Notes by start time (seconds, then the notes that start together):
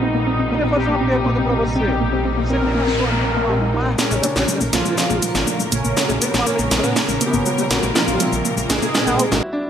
Already playing: A#1 A#2 C3 G3 D#4
0.02 C4 D#4
0.14 A#3
0.27 C4
0.39 C4
0.51 A#3
0.64 C4
0.76 C4 G4
0.89 A#3
1.01 C4
1.14 C4
1.26 A#3
1.38 C4
1.51 C4
1.63 A#3
1.75 C4 G4
1.88 C4
2.00 A#3, noise sweep
2.13 C4
2.25 C4
2.37 A#3
2.50 C4 A#4
2.62 C4
2.75 A#3
2.87 C4
3.00 C4
3.12 A#3
3.24 C4
3.37 A#3
3.49 G4
3.61 D#4
3.74 D#4
3.86 C4
3.99 A#2 C#3 A#3 C#4 A#4, snare, shaker
4.11 A#1 G#3, shaker
4.23 A#3, closed hi-hat, shaker
4.36 A#1 A#3, snare, shaker
4.48 G#3, shaker
4.61 A#1 A#3, shaker
4.73 A#1 F3 A#3 F4, snare, closed hi-hat, shaker
4.85 A#2 G#3, shaker
4.98 A#3, snare, shaker
5.10 A#1 A#3, shaker
5.22 G#3, closed hi-hat, shaker
5.35 G#1 A#3, snare, shaker
5.47 A#3, shaker
5.60 G#3, shaker
5.72 A#1 C#3 A#3 C#4, closed hi-hat, shaker
5.84 A#1 A#3, shaker
5.97 G#3, snare, shaker
6.09 A#1 A#3, shaker
6.22 A#3, closed hi-hat, shaker
6.34 A#1 G#3, snare, shaker
6.46 C#3 A#3 C#4, shaker
6.59 A#1 A#3, shaker
6.71 A#1 G#3, snare, closed hi-hat, shaker
6.84 A#2 A#3, shaker
6.96 A#3, snare, shaker
7.09 A#1 G#3, shaker
7.21 A#3, closed hi-hat, shaker
7.33 G#1 A#3, shaker
7.46 G#3, shaker
7.58 A#3, shaker
7.71 A#1 A#3, snare, closed hi-hat, shaker
7.83 A#1 G#3, shaker
7.95 F3 A#3 F4, snare, shaker
8.08 A#1 A#3, shaker
8.20 G#3, closed hi-hat, shaker
8.33 A#1 A#3, shaker
8.45 A#3, shaker
8.57 A#1 G#3, shaker
8.70 A#1 G#3 A#3 G#4, snare, closed hi-hat, shaker
8.82 A#2 A#3, shaker
8.95 G#3, snare, shaker
9.07 A#1 A#3, shaker
9.19 A#3, closed hi-hat, shaker
9.32 G#1 G#3, snare, shaker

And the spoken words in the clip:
Queria fazer uma pergunta para você. Você tem na sua vida uma marca da presença de Jesus? Você tem uma lembrança da presença de Jesus? Você tem algo